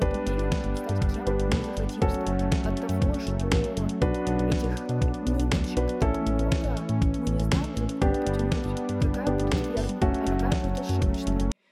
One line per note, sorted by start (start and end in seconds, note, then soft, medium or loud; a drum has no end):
0.01 0.12 G1 loud
0.01 2.00 G3 medium
0.01 2.00 B3 medium
0.01 1.24 D4 medium
0.01 2.00 D4 medium
0.01 1.24 G4 medium
0.01 1.24 B4 medium
0.01 kick loud
0.01 closed hi-hat medium
0.14 closed hi-hat soft
0.27 0.37 G1 loud
0.27 closed hi-hat medium
0.39 0.50 G1 loud
0.39 closed hi-hat soft
0.52 kick loud
0.52 snare loud
0.52 closed hi-hat medium
0.64 0.75 G1 medium
0.64 closed hi-hat soft
0.77 closed hi-hat medium
0.89 1.00 G2 medium
0.89 closed hi-hat medium
1.02 1.12 G1 loud
1.02 kick loud
1.02 closed hi-hat medium
1.14 closed hi-hat soft
1.27 1.37 G1 loud
1.27 2.02 D4 medium
1.27 2.02 G4 medium
1.27 2.02 B4 medium
1.27 closed hi-hat medium
1.39 1.50 G1 loud
1.39 closed hi-hat medium
1.52 1.62 B1 loud
1.52 kick loud
1.52 snare loud
1.52 closed hi-hat medium
1.64 closed hi-hat medium
1.77 1.87 G1 medium
1.77 closed hi-hat medium
1.89 closed hi-hat medium
2.02 2.12 F#1 loud
2.02 5.98 F#3 medium
2.02 4.00 A3 medium
2.02 3.98 C#4 medium
2.02 4.00 C#4 medium
2.02 3.98 F#4 medium
2.02 3.98 A4 medium
2.02 kick loud
2.02 closed hi-hat medium
2.14 closed hi-hat soft
2.27 2.37 F#1 medium
2.27 closed hi-hat medium
2.39 2.50 F#1 loud
2.39 closed hi-hat soft
2.52 kick loud
2.52 snare loud
2.52 closed hi-hat medium
2.64 2.75 F#1 loud
2.64 closed hi-hat soft
2.77 closed hi-hat medium
2.89 3.00 F#2 loud
2.89 closed hi-hat medium
3.02 3.12 F#1 loud
3.02 kick loud
3.02 closed hi-hat medium
3.14 closed hi-hat soft
3.27 3.37 F#1 loud
3.27 closed hi-hat medium
3.39 3.50 F#1 loud
3.39 closed hi-hat medium
3.52 3.62 A1 medium
3.52 kick loud
3.52 snare loud
3.52 closed hi-hat medium
3.64 closed hi-hat medium
3.77 3.87 F#1 medium
3.77 closed hi-hat medium
3.89 closed hi-hat medium
4.01 4.12 B1 loud
4.01 6.00 D4 medium
4.01 5.73 D4 medium
4.01 5.73 F#4 medium
4.01 5.73 B4 medium
4.01 kick loud
4.01 closed hi-hat medium
4.14 closed hi-hat soft
4.27 4.37 B1 medium
4.27 closed hi-hat medium
4.39 4.50 B1 loud
4.39 closed hi-hat soft
4.52 kick loud
4.52 snare loud
4.52 closed hi-hat medium
4.64 4.75 B1 loud
4.64 closed hi-hat soft
4.77 closed hi-hat medium
4.89 5.00 B2 loud
4.89 closed hi-hat medium
5.02 5.12 B1 loud
5.02 kick loud
5.02 closed hi-hat medium
5.14 closed hi-hat soft
5.27 5.37 B1 loud
5.27 closed hi-hat medium
5.39 5.50 B1 loud
5.39 closed hi-hat medium
5.51 5.62 D2 medium
5.51 kick loud
5.51 snare loud
5.51 closed hi-hat medium
5.64 closed hi-hat medium
5.77 5.87 B1 loud
5.77 6.02 D4 medium
5.77 6.02 F#4 soft
5.77 6.02 B4 medium
5.77 closed hi-hat medium
5.89 closed hi-hat medium
6.02 6.12 A1 loud
6.02 8.00 E3 medium
6.02 8.00 C#4 medium
6.02 7.98 C#4 medium
6.02 7.98 E4 medium
6.02 7.98 A4 medium
6.02 kick loud
6.02 closed hi-hat medium
6.14 closed hi-hat soft
6.27 6.37 A1 loud
6.27 closed hi-hat medium
6.39 6.50 A1 loud
6.39 closed hi-hat soft
6.52 kick loud
6.52 snare loud
6.52 closed hi-hat medium
6.64 6.75 A1 loud
6.64 closed hi-hat soft
6.77 closed hi-hat medium
6.89 7.00 A2 medium
6.89 closed hi-hat medium
7.02 7.12 A1 loud
7.02 kick loud
7.02 closed hi-hat medium
7.14 closed hi-hat soft
7.27 7.37 A1 loud
7.27 closed hi-hat medium
7.39 7.50 A1 loud
7.39 closed hi-hat medium
7.51 7.62 C#2 medium
7.51 kick loud
7.51 snare loud
7.51 closed hi-hat medium
7.64 closed hi-hat medium
7.77 7.87 A1 medium
7.77 closed hi-hat medium
7.89 closed hi-hat medium
8.02 8.12 G1 loud
8.02 10.00 G3 medium
8.02 9.24 B3 medium
8.02 10.00 B3 medium
8.02 9.24 D4 medium
8.02 10.00 D4 medium
8.02 9.24 G4 medium
8.02 kick loud
8.02 closed hi-hat medium
8.14 closed hi-hat soft
8.27 8.37 G1 loud
8.27 closed hi-hat medium
8.39 8.50 G1 loud
8.39 closed hi-hat soft
8.52 kick loud
8.52 snare loud
8.52 closed hi-hat medium
8.64 8.75 G1 loud
8.64 closed hi-hat soft
8.77 closed hi-hat medium
8.89 9.00 G2 medium
8.89 closed hi-hat medium
9.02 9.12 G1 loud
9.02 kick loud
9.02 closed hi-hat medium
9.14 closed hi-hat soft
9.27 9.37 G1 loud
9.27 10.02 B3 medium
9.27 10.02 D4 medium
9.27 10.02 G4 medium
9.27 closed hi-hat medium
9.39 9.50 G1 loud
9.39 closed hi-hat medium
9.51 9.62 B1 medium
9.51 kick loud
9.51 snare loud
9.51 closed hi-hat medium
9.64 closed hi-hat medium
9.77 9.87 G1 medium
9.77 open hi-hat medium
9.89 closed hi-hat medium
10.01 10.12 F#1 loud
10.01 11.52 F#3 medium
10.01 11.52 A3 medium
10.01 11.52 C#4 medium
10.01 11.52 F#4 medium
10.01 kick loud
10.01 closed hi-hat medium
10.14 closed hi-hat soft
10.27 10.37 F#1 loud
10.27 closed hi-hat medium
10.39 10.50 F#1 loud
10.39 closed hi-hat soft
10.52 kick loud
10.52 snare loud
10.52 closed hi-hat medium
10.64 10.75 F#1 medium
10.64 closed hi-hat soft
10.77 closed hi-hat medium
10.89 11.00 F#2 medium
10.89 closed hi-hat medium
11.02 11.12 F#1 loud
11.02 kick loud
11.02 closed hi-hat medium
11.14 closed hi-hat medium
11.27 11.37 F#1 loud
11.27 closed hi-hat medium
11.39 11.50 F#1 loud
11.39 closed hi-hat medium